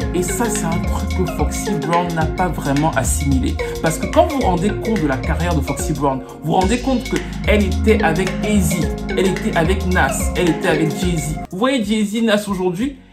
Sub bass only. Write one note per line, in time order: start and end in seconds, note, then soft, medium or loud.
0.01 0.23 G#1 medium
0.28 0.85 G#1 medium
0.83 1.21 D#2 loud
1.28 1.36 F#1 medium
1.39 1.51 C2 medium
1.55 1.64 G#1 loud
2.21 2.44 G#1 medium
2.48 3.05 G#1 medium
3.04 3.55 D#2 loud
3.59 3.71 G#1 loud
3.75 4.10 G#1 medium
4.14 4.26 D#2 medium
4.41 4.64 G#1 medium
4.69 5.26 G#1 loud
5.24 5.62 D#2 loud
5.68 5.76 G#1 medium
5.79 6.07 G#1 medium
6.62 6.84 G#1 loud
6.89 7.46 G#1 medium
7.44 7.95 D#2 loud
7.99 8.12 G#1 medium
8.16 8.50 G#1 loud
8.54 8.67 D#2 medium
8.82 9.04 G#1 loud
9.10 9.66 G#1 loud
9.64 10.02 D#2 loud
10.09 10.17 F#1 medium
10.20 10.32 C2 medium
10.36 10.45 G#1 loud
11.02 11.24 G#1 medium
11.29 11.45 G#1 medium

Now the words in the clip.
Et ça, c'est un truc que Foxy Brown n'a pas vraiment assimilé. Parce que quand vous vous rendez compte de la carrière de Foxy Brown, vous vous rendez compte que elle était avec Easy, elle était avec Nas, elle était avec Jay-Z. Vous voyez Jay-Z, Nas aujourd'hui